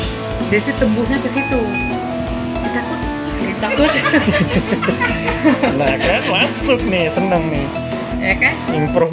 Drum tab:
CC |x---x---x---x---|x---x---x---x---|x---x-----------|x-x-x-x-x-x-x-x-|
SD |----o-------o---|----o-------o---|----o---o-------|----o-------o---|
T1 |----------------|----------------|----------o-----|----------------|
T2 |----------------|----------------|------------o---|----------------|
FT |----------------|----------------|--------------o-|----------------|
BD |o--o----o--o----|o--o----o--o----|o--o----o-------|o-----o-o-----o-|

CC |x-x-x-x-x-x-x-x-|x-x-x-x-x-x-x-x-|
SD |----o-------o---|----o-------o---|
T1 |----------------|----------------|
T2 |----------------|----------------|
FT |----------------|----------------|
BD |o-----o-o-----o-|o-----o-o-----o-|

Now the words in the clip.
Dari situ tembusnya ke situ. Ini takut, ada yang takut, Nah, kan masuk nih, seneng nih. ya kan? Improve